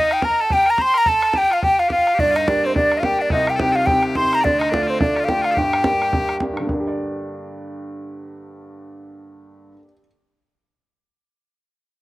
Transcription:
0.00 0.23 D#4 medium
0.00 0.14 D#5 loud
0.11 0.26 G5 medium
0.11 bodhran medium
0.22 0.40 A#4 medium
0.22 0.43 A#5 loud
0.22 bodhran medium
0.40 0.52 A4 medium
0.40 0.55 A5 loud
0.50 0.67 G4 medium
0.50 0.72 G5 loud
0.50 bodhran medium
0.66 0.79 A#4 medium
0.66 bodhran medium
0.70 0.83 A#5 loud
0.78 0.94 C5 medium
0.78 0.99 C6 loud
0.78 bodhran medium
0.94 1.07 A#4 loud
0.94 1.10 A#5 loud
0.94 bodhran medium
1.06 1.35 A4 medium
1.06 1.39 A5 loud
1.06 bodhran medium
1.22 bodhran medium
1.33 1.50 G4 medium
1.33 bodhran medium
1.38 1.55 G5 loud
1.43 bodhran soft
1.50 1.64 F4 medium
1.50 1.62 F5 loud
1.50 bodhran medium
1.63 1.79 G4 medium
1.63 1.81 G5 loud
1.63 bodhran medium
1.79 1.88 F4 medium
1.79 1.91 F5 medium
1.79 bodhran medium
1.88 2.14 F4 medium
1.88 1.92 G4 medium
1.88 2.21 F5 loud
1.88 bodhran medium
1.98 bodhran soft
2.07 bodhran medium
2.14 2.19 G4 medium
2.19 3.28 G1 medium
2.19 3.29 G2 medium
2.19 2.31 D4 medium
2.19 2.38 D5 loud
2.19 bodhran medium
2.31 2.36 F4 medium
2.36 2.48 D#4 medium
2.36 2.50 D#5 medium
2.36 bodhran medium
2.48 2.73 A#3 medium
2.48 2.64 D4 medium
2.48 2.74 D4 soft
2.48 2.74 G4 medium
2.48 2.68 D5 loud
2.48 bodhran loud
2.56 bodhran soft
2.64 2.75 C4 medium
2.64 2.75 C5 loud
2.75 3.02 A#3 soft
2.75 2.99 D4 medium
2.75 3.02 D4 soft
2.75 3.03 G4 medium
2.75 2.99 D5 loud
2.75 bodhran loud
2.92 bodhran medium
2.97 3.04 F4 medium
2.97 3.00 D#5 medium
2.97 3.07 F5 medium
3.03 3.31 A#3 medium
3.03 3.31 D4 soft
3.03 3.19 G4 medium
3.03 3.32 G4 soft
3.03 3.23 G5 loud
3.03 bodhran medium
3.12 bodhran soft
3.19 3.31 D4 medium
3.19 3.32 D5 medium
3.30 4.41 C2 medium
3.30 4.41 C3 medium
3.30 3.48 D#4 medium
3.30 3.52 D#5 loud
3.30 bodhran loud
3.47 3.56 G4 medium
3.47 3.61 G5 medium
3.47 bodhran medium
3.56 3.60 A4 medium
3.56 bodhran loud
3.60 3.87 C4 medium
3.60 3.87 D#4 soft
3.60 3.72 G4 medium
3.60 3.88 G4 medium
3.60 3.77 G5 loud
3.67 bodhran soft
3.72 3.86 F4 medium
3.72 3.76 A4 medium
3.72 3.88 F5 loud
3.86 4.14 C4 medium
3.86 4.14 D#4 soft
3.86 4.16 G4 medium
3.86 4.15 G4 medium
3.86 4.03 G5 loud
3.86 bodhran loud
4.03 bodhran medium
4.15 4.43 C4 medium
4.15 4.43 D#4 soft
4.15 4.44 G4 medium
4.15 4.41 C5 loud
4.15 4.36 C6 loud
4.15 bodhran medium
4.25 bodhran soft
4.33 4.46 A#5 loud
4.33 bodhran medium
4.41 5.53 D2 medium
4.41 5.53 D3 medium
4.41 4.59 D4 medium
4.41 4.44 D5 medium
4.41 4.61 D5 loud
4.46 bodhran medium
4.59 4.70 D#4 medium
4.59 4.75 D#5 medium
4.59 bodhran medium
4.70 4.99 A3 medium
4.70 4.83 D4 medium
4.70 4.99 D4 soft
4.70 5.00 F4 medium
4.70 bodhran loud
4.74 4.92 D5 loud
4.82 4.87 F4 medium
4.82 bodhran soft
4.87 5.00 C4 medium
4.87 5.01 C5 medium
5.00 5.27 A3 soft
5.00 5.16 D4 medium
5.00 5.27 D4 soft
5.00 5.28 F4 medium
5.00 5.26 D5 medium
5.00 bodhran loud
5.16 5.25 F4 medium
5.16 5.20 G4 medium
5.16 bodhran medium
5.24 5.42 G4 medium
5.24 5.31 F5 medium
5.28 5.56 A3 soft
5.28 5.56 D4 soft
5.28 5.56 F4 medium
5.28 5.47 G5 medium
5.28 bodhran loud
5.38 5.51 F4 medium
5.38 bodhran soft
5.44 5.60 F5 medium
5.44 bodhran medium
5.51 6.36 G4 medium
5.51 5.54 A4 medium
5.57 6.66 G1 medium
5.57 6.52 G2 medium
5.57 6.42 G5 medium
5.57 bodhran medium
5.73 bodhran medium
5.84 6.12 A#3 medium
5.84 6.12 D4 soft
5.84 6.12 G4 medium
5.84 bodhran loud
5.93 bodhran soft
6.02 bodhran medium
6.13 6.39 A#3 soft
6.13 6.40 D4 soft
6.13 6.40 G4 soft
6.13 bodhran loud
6.29 bodhran medium
6.40 6.65 A#3 soft
6.40 6.69 D4 soft
6.40 6.69 G4 medium
6.40 bodhran medium
6.50 9.71 G2 medium
6.50 bodhran soft
6.57 9.77 D3 soft
6.57 bodhran medium
6.67 9.84 A#3 soft
6.67 bodhran medium
6.73 9.91 D4 soft
6.80 9.98 G4 soft
6.87 10.05 D5 medium

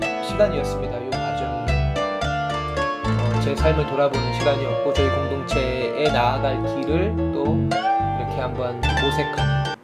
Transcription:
0.00 0.27 A3 medium
0.00 0.23 E4 soft
0.00 0.23 A4 soft
0.00 0.23 C#5 medium
0.00 0.81 E5 loud
0.04 0.82 B3 medium
0.29 0.87 G1 medium
0.29 0.83 G3 medium
0.56 0.82 D4 soft
0.56 0.82 G4 soft
0.56 0.83 B4 medium
0.84 1.28 D4 soft
0.84 1.28 G4 soft
0.84 1.28 B4 medium
1.12 1.51 D2 medium
1.12 1.66 D3 medium
1.12 1.64 D4 medium
1.12 1.68 F5 medium
1.40 1.84 D4 soft
1.40 1.84 G4 soft
1.40 1.84 B4 medium
1.67 1.86 C#2 loud
1.67 2.21 G3 medium
1.67 1.94 B3 medium
1.67 1.93 E5 medium
1.95 2.22 A#3 medium
1.95 2.17 D4 medium
1.95 2.17 G4 soft
1.95 2.18 B4 medium
1.95 2.21 D5 medium
2.21 2.79 D2 medium
2.21 2.76 D3 medium
2.21 2.49 D4 medium
2.21 2.49 F5 medium
2.50 2.76 D4 soft
2.50 2.76 F4 soft
2.50 2.77 A4 medium
2.50 2.75 D5 medium
2.54 2.78 A#3 medium
2.77 3.21 D4 soft
2.77 3.21 F4 soft
2.77 3.22 A4 medium
2.77 3.05 C#5 medium
2.82 3.05 A3 medium
3.03 3.42 A1 medium
3.03 3.58 A3 medium
3.03 3.11 A4 medium
3.08 3.13 F3 medium
3.12 3.20 F3 soft
3.12 3.18 A4 medium
3.19 3.24 A4 medium
3.23 3.28 F3 medium
3.23 3.33 A4 medium
3.30 3.35 F3 soft
3.30 3.77 D4 soft
3.30 3.77 F4 soft
3.30 3.40 A4 medium
3.30 3.78 A4 medium
3.36 3.42 F3 medium
3.41 3.50 F3 soft
3.41 3.49 A4 medium
3.57 3.78 D2 medium
3.57 4.13 D3 medium
3.57 3.98 F3 medium
3.57 3.97 A4 medium
3.86 4.08 D4 medium
3.86 4.09 F4 medium
3.86 4.09 A4 medium
4.13 4.72 A#1 medium
4.13 4.40 F3 medium
4.13 4.68 A#3 medium
4.13 4.40 A#4 medium
4.40 4.93 A#3 medium
4.40 4.69 D4 medium
4.40 4.68 F4 soft
4.40 4.68 A#4 soft
4.40 4.92 C#5 loud
4.69 5.14 F4 soft
4.69 5.14 A#4 soft
4.69 5.14 D5 medium
4.95 5.35 F2 medium
4.95 5.50 F3 medium
4.95 5.48 A#3 medium
4.95 5.50 D5 medium
5.24 5.69 F4 soft
5.24 5.68 A#4 soft
5.24 5.69 D5 medium
5.51 5.71 A#1 loud
5.51 6.05 A#3 medium
5.51 6.03 A#3 medium
5.51 6.03 E5 medium
5.80 6.02 F4 medium
5.80 6.03 A#4 soft
5.80 6.03 D5 medium
6.05 6.65 A1 medium
6.05 6.61 A3 medium
6.05 7.69 C#4 medium
6.05 7.71 F5 medium
6.36 6.62 E3 medium
6.36 6.62 A4 soft
6.36 6.63 C#5 medium
6.63 6.90 E3 medium
6.63 7.07 A4 soft
6.63 7.07 C#5 medium
6.89 7.28 E2 medium
6.89 7.16 E3 medium
7.17 7.61 E3 soft
7.17 7.61 A4 soft
7.17 7.62 C#5 medium
7.45 7.64 F#1 loud
7.45 7.98 A3 medium
7.71 8.50 D4 medium
7.71 7.94 E4 soft
7.71 7.95 A4 soft
7.71 7.95 C#5 medium
7.71 8.50 G5 medium
8.00 8.58 G1 medium
8.00 8.53 G3 medium
8.27 8.53 G4 soft
8.27 8.54 A4 soft
8.27 8.54 A#4 medium
8.54 8.99 G4 soft
8.54 8.99 A4 soft
8.54 8.99 A#4 medium
8.81 9.20 D2 medium
8.81 9.36 D3 medium
8.81 8.90 D4 medium
8.81 8.88 A5 medium
8.89 8.96 E4 medium
8.89 8.96 G5 medium
8.97 9.36 F4 medium
8.97 9.37 A5 loud
9.11 9.55 G4 soft
9.11 9.55 A4 soft
9.11 9.55 A#4 soft
9.37 9.57 C#2 medium
9.37 9.74 G3 medium
9.37 9.63 D4 medium
9.37 9.63 G5 medium
9.65 9.74 D4 medium
9.65 9.74 G4 medium
9.65 9.74 A4 soft
9.65 9.74 A#4 medium
9.65 9.74 G5 medium

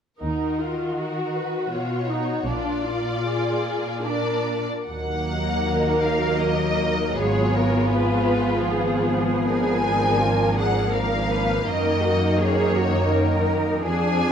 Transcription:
0.21 0.97 D#2 soft
0.21 1.71 D#3 soft
0.21 0.58 D#4 soft
0.21 2.46 F#4 soft
0.21 0.96 A#4 soft
0.61 1.00 F4 soft
0.98 1.74 F#4 soft
0.98 1.37 A#4 soft
1.37 1.75 B4 soft
1.73 2.49 B2 soft
1.73 2.10 F4 soft
1.73 2.49 C#5 soft
2.09 2.47 D#4 soft
2.46 3.20 A#1 soft
2.46 4.64 A#2 soft
2.46 2.84 D4 soft
2.46 4.03 D5 soft
2.51 3.24 F4 soft
2.86 4.04 F4 soft
3.26 4.04 G#4 soft
4.04 4.68 D4 soft
4.04 4.68 A#4 soft
4.04 4.66 D5 soft
4.87 7.15 D#2 soft
4.87 7.91 F#3 soft
4.87 7.16 A#3 soft
4.87 7.16 D#4 soft
4.87 7.16 A#4 soft
4.87 6.00 F#5 soft
5.65 7.14 A#4 soft
6.03 6.42 F5 soft
6.42 7.18 D#5 soft
7.17 11.64 G#1 soft
7.17 10.18 B3 soft
7.17 9.47 F4 soft
7.17 7.55 G#4 soft
7.17 9.42 G#4 soft
7.17 7.94 C#5 soft
7.56 7.94 A#4 soft
7.93 11.68 F3 soft
7.93 9.08 B4 soft
7.93 8.69 B4 soft
8.70 10.19 G#4 soft
9.45 11.67 D4 soft
9.45 13.80 A#4 soft
9.45 10.56 G#5 medium
10.21 13.85 A#3 soft
10.21 10.59 F4 soft
10.58 10.95 G#4 soft
10.58 10.96 F#5 soft
10.94 11.31 A#4 soft
10.94 11.66 F5 soft
11.32 11.68 B4 soft
11.66 13.85 F#2 soft
11.66 13.81 D#3 soft
11.66 13.80 D#4 soft
11.66 12.04 A#4 soft
11.66 12.40 D#5 medium
12.04 12.40 F#4 soft
12.41 12.76 G#4 soft
12.41 13.49 C#5 soft
12.76 13.12 F#4 soft
13.13 13.84 A#4 soft
13.84 14.32 F2 soft
13.84 14.32 F3 soft
13.84 14.32 D4 soft
13.84 14.32 G#4 soft
13.84 14.32 G#5 medium

